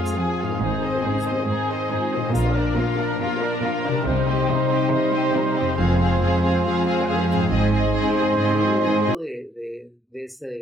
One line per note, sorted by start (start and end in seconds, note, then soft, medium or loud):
0.00 0.11 F2 soft
0.00 0.54 F2 soft
0.00 0.58 F3 soft
0.00 0.19 G#3 soft
0.00 2.30 C4 soft
0.00 0.18 F4 soft
0.00 0.57 F4 soft
0.00 0.51 G#4 soft
0.00 2.30 G#4 soft
0.00 0.56 C5 soft
0.00 0.18 F5 soft
0.18 0.54 F2 soft
0.18 0.41 F3 soft
0.18 0.40 G#4 soft
0.18 0.40 G#5 soft
0.39 2.27 G#2 soft
0.39 0.62 G#3 soft
0.39 0.61 F4 soft
0.39 0.62 F5 soft
0.48 2.29 D#4 soft
0.53 2.32 G#4 soft
0.57 2.34 C5 soft
0.61 0.98 G#1 soft
0.61 0.98 G#2 soft
0.61 2.31 D#3 soft
0.61 0.82 D#4 soft
0.61 0.81 G#4 soft
0.61 0.83 C5 soft
0.82 1.05 C4 soft
0.82 1.05 C5 soft
0.82 1.06 D#5 soft
1.04 1.41 G#2 soft
1.04 1.27 D#4 soft
1.04 1.26 G#4 soft
1.04 1.27 C5 soft
1.25 1.49 C4 soft
1.25 1.48 C5 soft
1.25 1.48 D#5 soft
1.47 1.84 G#2 soft
1.47 1.69 D#4 soft
1.47 1.68 G#4 soft
1.47 1.68 C5 soft
1.69 1.92 C4 soft
1.69 1.91 C5 soft
1.69 1.91 D#5 soft
1.91 2.27 G#2 soft
1.91 2.13 D#4 soft
1.91 2.12 G#4 soft
1.91 2.13 C5 soft
2.13 3.99 A#2 soft
2.13 2.34 C4 soft
2.13 2.34 C5 soft
2.13 2.35 D#5 soft
2.20 4.01 D4 soft
2.25 4.04 F4 soft
2.29 4.06 A#4 soft
2.34 2.70 A#1 soft
2.34 2.70 A#2 soft
2.34 4.03 F3 soft
2.34 2.55 A#3 soft
2.34 4.03 D4 soft
2.34 2.54 F4 soft
2.34 4.03 A#4 soft
2.34 2.55 F5 soft
2.56 2.78 D4 soft
2.56 2.77 A#4 soft
2.56 2.78 D5 soft
2.77 3.13 A#2 soft
2.77 2.99 A#3 soft
2.77 2.99 F4 soft
2.77 3.00 F5 soft
2.99 3.21 D4 soft
2.99 3.21 A#4 soft
2.99 3.21 D5 soft
3.20 3.56 A#2 soft
3.20 3.40 A#3 soft
3.20 3.41 F4 soft
3.20 3.41 F5 soft
3.41 3.64 D4 soft
3.41 3.63 A#4 soft
3.41 3.64 D5 soft
3.63 3.99 A#2 soft
3.63 3.85 A#3 soft
3.63 3.85 F4 soft
3.63 3.86 F5 soft
3.85 5.71 C3 soft
3.85 4.06 D4 soft
3.85 4.07 A#4 soft
3.85 4.07 D5 soft
3.92 5.64 C4 soft
3.97 5.76 D#4 soft
4.01 5.63 G3 soft
4.01 5.63 D#4 soft
4.01 5.78 G4 soft
4.06 4.42 C2 medium
4.06 4.42 C3 medium
4.06 4.26 G3 soft
4.06 4.26 D#4 soft
4.06 7.20 C5 medium
4.06 4.26 C5 soft
4.27 4.50 C4 soft
4.27 4.50 G4 soft
4.27 4.49 D#5 soft
4.49 4.86 C3 medium
4.49 4.71 G3 soft
4.49 4.71 D#4 soft
4.49 4.71 C5 soft
4.70 4.92 C4 soft
4.70 4.93 G4 soft
4.70 4.92 D#5 soft
4.92 5.29 C3 medium
4.92 5.13 G3 soft
4.92 5.13 D#4 soft
4.92 5.13 C5 soft
5.14 5.36 C4 soft
5.14 5.36 G4 soft
5.14 5.36 D#5 soft
5.35 5.72 C3 medium
5.35 5.57 G3 soft
5.35 5.57 D#4 soft
5.35 5.57 C5 soft
5.57 7.44 F2 soft
5.57 5.77 C4 soft
5.57 5.79 G4 soft
5.57 5.79 D#5 soft
5.65 7.37 C4 soft
5.70 7.49 F4 soft
5.74 7.46 G#4 soft
5.74 5.98 F5 soft
5.78 6.15 F1 medium
5.78 6.17 F2 medium
5.78 9.15 G#3 medium
5.78 5.99 C4 medium
5.78 7.49 F4 medium
5.78 6.00 G#4 soft
5.99 6.21 C4 soft
5.99 6.21 G#4 soft
5.99 6.20 F5 soft
6.21 6.60 F2 medium
6.21 6.42 C4 soft
6.21 6.43 G#4 soft
6.21 6.42 F5 soft
6.44 6.64 C4 soft
6.44 6.65 G#4 soft
6.44 6.64 F5 soft
6.65 7.03 F2 medium
6.65 6.86 C4 soft
6.65 6.86 G#4 medium
6.65 6.86 F5 soft
6.87 7.07 C4 soft
6.87 7.08 G#4 soft
6.87 7.08 F5 soft
7.08 7.46 F2 medium
7.08 7.29 C4 soft
7.08 7.29 G#4 soft
7.08 7.29 F5 soft
7.30 9.15 G#2 soft
7.30 7.50 C4 soft
7.30 7.50 G#4 soft
7.30 7.51 F5 soft
7.38 9.15 C4 soft
7.42 9.15 D#4 soft
7.47 9.15 G#4 soft
7.51 7.88 G#1 medium
7.51 7.90 G#2 medium
7.51 7.72 C4 medium
7.51 9.15 D#4 medium
7.51 7.72 G#4 soft
7.51 9.15 C5 medium
7.51 7.73 D#5 medium
7.73 7.94 C4 soft
7.73 7.93 G#4 soft
7.73 7.94 D#5 soft
7.94 8.33 G#2 medium
7.94 8.16 C4 soft
7.94 8.15 G#4 medium
7.94 8.15 D#5 soft
8.16 8.38 C4 soft
8.16 8.36 G#4 soft
8.16 8.37 D#5 soft
8.37 8.76 G#2 medium
8.37 8.59 C4 soft
8.37 8.57 G#4 soft
8.37 8.58 D#5 soft
8.58 8.80 C4 soft
8.58 8.80 G#4 soft
8.58 8.79 D#5 soft
8.81 9.15 G#2 medium
8.81 9.02 C4 soft
8.81 9.01 G#4 soft
8.81 9.02 D#5 soft
9.03 9.15 C4 soft
9.03 9.15 G#4 soft
9.03 9.15 D#5 soft
9.07 9.15 A#2 soft
9.11 9.15 A#3 soft